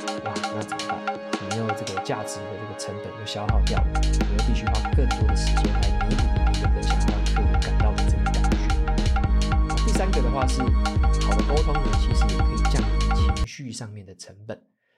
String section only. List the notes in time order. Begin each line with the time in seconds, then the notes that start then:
Already playing: G#3 D#4 G#4 C#5
3.49 G#3 D#4 A#4 G#5
9.23 C#6